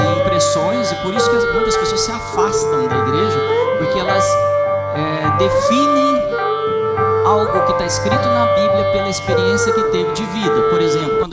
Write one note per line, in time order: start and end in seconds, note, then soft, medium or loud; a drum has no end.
0.00 1.85 G2 soft
0.00 2.47 D3 soft
0.00 0.61 G3 medium
0.06 0.15 C5 medium
0.14 0.87 D5 medium
0.58 1.25 G3 medium
0.58 tabla tin medium
0.58 tabla ge soft
0.87 tabla na medium
1.01 tabla ke medium
1.15 1.45 A#4 medium
1.15 1.20 C5 medium
1.15 tabla na medium
1.15 tabla ge medium
1.25 3.11 G3 medium
1.45 1.57 A#4 medium
1.57 2.04 A4 medium
1.74 tabla na medium
1.85 4.34 G2 medium
2.33 2.87 A4 medium
2.33 tabla te medium
2.47 4.94 D3 soft
2.47 tabla te soft
2.62 tabla ke medium
2.77 tabla te medium
2.91 3.50 A4 medium
2.91 2.96 A#4 medium
2.91 tabla na medium
2.91 tabla ge medium
3.11 3.72 G3 medium
3.20 tabla ge medium
3.48 4.07 C5 medium
3.48 tabla te medium
3.64 tabla te medium
3.72 5.58 G3 medium
3.80 tabla ke medium
3.94 tabla te medium
4.05 4.93 D5 medium
4.05 4.10 E5 medium
4.05 tabla na loud
4.05 tabla ge medium
4.34 6.80 G2 soft
4.66 tabla tin medium
4.66 tabla ge medium
4.95 7.42 D3 medium
4.95 tabla na soft
5.24 tabla na medium
5.24 tabla ge medium
5.38 5.53 C5 medium
5.52 6.25 D5 loud
5.52 tabla te medium
5.58 6.18 G3 medium
5.81 tabla te medium
6.10 tabla te medium
6.18 8.05 G3 medium
6.31 6.42 A#4 medium
6.38 6.97 A4 medium
6.38 tabla na medium
6.67 tabla ke medium
6.81 9.27 G2 medium
6.97 7.48 A4 medium
6.97 tabla na medium
6.97 tabla ge medium
7.26 tabla ge soft
7.42 9.86 D3 soft
7.47 7.58 D5 medium
7.55 8.16 C5 medium
7.55 tabla na medium
7.55 tabla ge medium
7.84 tabla ge soft
8.05 8.64 G3 medium
8.11 9.00 D5 medium
8.11 tabla na loud
8.11 tabla ge medium
8.64 10.47 G3 medium
8.69 tabla tin medium
8.69 tabla ge medium
8.99 tabla na medium
9.27 11.23 G2 medium
9.27 9.34 C5 medium
9.27 tabla na medium
9.27 tabla ge medium
9.33 9.58 A#4 medium
9.58 9.69 A#4 loud
9.69 10.15 A4 loud
9.84 11.23 D3 medium
9.84 tabla te medium
10.14 tabla te medium
10.43 10.98 A4 medium
10.43 tabla na medium
10.47 11.11 G3 medium
10.72 tabla ke medium
11.00 tabla te medium
11.04 11.23 A4 medium
11.11 11.23 G3 medium
11.11 tabla te medium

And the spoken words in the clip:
e impressões, e por isso que muitas pessoas se afastam da igreja, porque elas é, definem algo que está escrito na Bíblia pela experiência que teve de vida. Por exemplo, quando